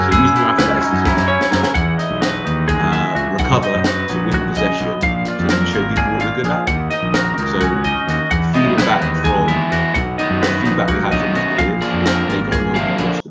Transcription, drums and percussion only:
0.12 kick, closed hi-hat
0.36 snare, closed hi-hat
0.59 snare, closed hi-hat
0.83 closed hi-hat
1.05 kick, snare
1.17 snare
1.41 snare
1.52 snare
1.63 snare
1.75 kick, closed hi-hat
1.99 snare, closed hi-hat
2.22 snare, closed hi-hat
2.47 closed hi-hat
2.69 kick, closed hi-hat
2.93 closed hi-hat
3.16 closed hi-hat
3.38 kick, closed hi-hat
3.63 closed hi-hat
3.84 snare, closed hi-hat
4.08 closed hi-hat
4.32 kick, closed hi-hat
4.55 kick, closed hi-hat
4.78 closed hi-hat
5.01 kick, closed hi-hat
5.25 snare, closed hi-hat
5.49 snare, closed hi-hat
5.72 closed hi-hat
5.96 kick, closed hi-hat
6.20 closed hi-hat
6.44 closed hi-hat
6.67 kick, closed hi-hat
6.91 snare, closed hi-hat
7.14 snare, closed hi-hat
7.38 closed hi-hat
7.61 kick, closed hi-hat
7.84 kick, closed hi-hat
8.09 snare, closed hi-hat
8.31 kick, closed hi-hat
8.55 closed hi-hat
8.78 snare, closed hi-hat
9.02 closed hi-hat
9.25 kick, closed hi-hat
9.48 closed hi-hat
9.72 snare, closed hi-hat
9.95 kick, closed hi-hat
10.19 closed hi-hat
10.43 snare, closed hi-hat
10.65 snare, closed hi-hat
10.88 kick, closed hi-hat
11.12 kick, closed hi-hat
11.35 closed hi-hat
11.58 kick, closed hi-hat
11.82 closed hi-hat
12.06 snare, closed hi-hat
12.30 closed hi-hat
12.52 kick, snare, closed hi-hat
12.76 closed hi-hat
12.98 closed hi-hat

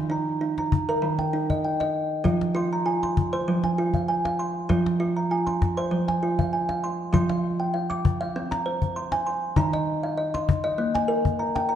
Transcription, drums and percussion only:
0.58 cajon slap
0.72 cajon bass
0.89 cajon slap
1.19 cajon slap
1.50 cajon bass
1.81 cajon slap
2.25 cajon bass
2.41 cajon slap
3.03 cajon slap
3.17 cajon bass
3.34 cajon slap
3.64 cajon slap
3.94 cajon bass
4.25 cajon slap
4.70 cajon bass, cajon slap
4.86 cajon slap
5.31 cajon slap
5.47 cajon slap
5.62 cajon bass, cajon slap
5.93 cajon slap
6.08 cajon slap
6.39 cajon bass
6.69 cajon slap
7.14 cajon bass
7.29 cajon slap
7.91 cajon slap
8.05 cajon bass
8.52 cajon slap
8.82 cajon bass
9.12 cajon slap
9.56 cajon bass
9.73 cajon slap
10.35 cajon slap
10.49 cajon bass
10.95 cajon slap
11.25 cajon bass
11.56 cajon slap

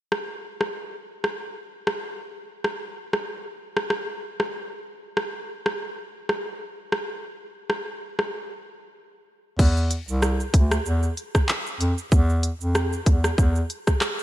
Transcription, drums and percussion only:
0.12 cross-stick
0.61 cross-stick
1.24 cross-stick
1.87 cross-stick
2.64 cross-stick
3.13 cross-stick
3.77 cross-stick
3.90 cross-stick
4.40 cross-stick
5.17 cross-stick
5.66 cross-stick
6.29 cross-stick
6.92 cross-stick
7.70 cross-stick
8.19 cross-stick
9.59 kick, crash, shaker
9.77 shaker
9.91 closed hi-hat, shaker
10.08 shaker
10.22 cross-stick, shaker
10.40 shaker
10.54 kick, closed hi-hat, shaker
10.71 cross-stick, shaker
10.86 shaker
11.03 shaker
11.17 closed hi-hat, shaker
11.35 kick, cross-stick, shaker
11.49 clap, shaker
11.67 shaker
11.81 closed hi-hat, shaker
11.98 shaker
12.12 kick, shaker
12.30 shaker
12.43 closed hi-hat, shaker
12.61 shaker
12.75 cross-stick, shaker
12.93 shaker
13.06 kick, closed hi-hat, shaker
13.24 cross-stick, shaker
13.38 kick, shaker
13.56 shaker
13.70 closed hi-hat, shaker
13.87 kick, cross-stick, shaker
14.01 cross-stick, clap, shaker
14.19 shaker

